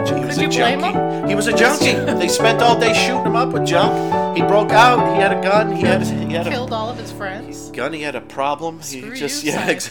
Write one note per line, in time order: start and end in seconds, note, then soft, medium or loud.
0.00 0.10 A3 soft
0.08 0.31 D3 medium
0.08 0.32 F#4 medium
0.08 0.94 D5 medium
0.36 0.60 E3 medium
0.36 0.61 G4 medium
0.65 0.89 F#3 soft
0.65 0.90 A4 soft
0.94 1.17 E3 medium
0.94 1.18 G4 medium
0.94 1.22 A4 medium
0.94 1.22 D5 medium
0.94 1.23 F#5 medium
1.23 1.48 D2 soft
1.23 1.48 D3 medium
1.23 1.52 E5 medium
1.52 1.68 F#3 soft
1.52 1.68 A3 soft
1.52 1.68 D4 soft
1.52 1.80 F#4 medium
1.52 1.79 A4 medium
1.52 1.81 D5 medium
1.81 2.05 A1 soft
1.81 2.05 A2 medium
1.81 2.08 D4 soft
1.81 2.08 F#4 soft
1.81 2.10 B4 medium
2.10 2.25 F#3 soft
2.10 2.26 A3 soft
2.10 2.28 D4 soft
2.10 2.27 F#4 soft
2.10 2.28 A4 medium
2.28 2.38 B4 medium
2.39 2.62 D3 medium
2.39 2.63 F#4 medium
2.39 2.57 G4 medium
2.39 2.57 A4 medium
2.39 2.58 C#5 medium
2.58 2.85 A4 medium
2.58 2.85 C#5 medium
2.58 2.85 E5 medium
2.68 2.91 E3 medium
2.68 2.92 G4 medium
2.87 2.96 E5 medium
2.96 3.19 F#3 soft
2.96 3.20 A4 soft
2.96 3.14 C#5 medium
2.96 3.14 E5 medium
2.96 3.15 G5 medium
3.15 3.25 A5 medium
3.25 3.48 E3 medium
3.25 3.49 G4 medium
3.53 3.77 D3 medium
3.53 3.78 F#4 medium
3.73 3.83 D5 medium
3.83 4.06 E3 medium
3.83 4.07 G4 medium
3.83 4.11 A4 medium
3.83 4.11 D5 medium
3.83 4.11 F#5 medium
4.11 4.35 F#3 medium
4.11 4.36 A4 medium
4.11 4.39 D5 medium
4.11 4.39 F#5 medium
4.11 4.41 A5 medium
4.39 4.63 E3 medium
4.39 4.64 G4 medium
4.39 4.68 A4 medium
4.39 4.68 D5 medium
4.39 4.69 F#5 medium
4.69 4.92 D3 medium
4.69 4.94 F#4 medium
4.69 4.97 C#5 medium
4.69 4.97 E5 medium
4.69 4.98 G5 medium
4.97 5.21 E3 medium
4.97 5.22 G4 medium
4.97 5.16 C#5 medium
4.97 5.16 E5 medium
4.97 5.17 A5 medium
5.16 5.72 C#5 medium
5.16 5.72 E5 medium
5.16 5.75 G5 medium
5.27 5.50 F#3 medium
5.27 5.51 A4 medium
5.55 5.79 E3 medium
5.55 5.80 G4 medium
5.82 8.79 D2 soft
5.82 8.79 A2 soft
5.82 8.79 F#3 soft
5.82 8.80 A3 soft
5.82 8.80 D4 soft
5.82 8.80 F#4 soft
5.82 8.80 D5 medium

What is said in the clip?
He was Could a blame junkie. He was a junkie. they spent all day shooting him up with junk. He broke out. He had a gun. He had. He had a Killed all of his friends. He's gun. He had a problem. Screw he just you, yeah scientist.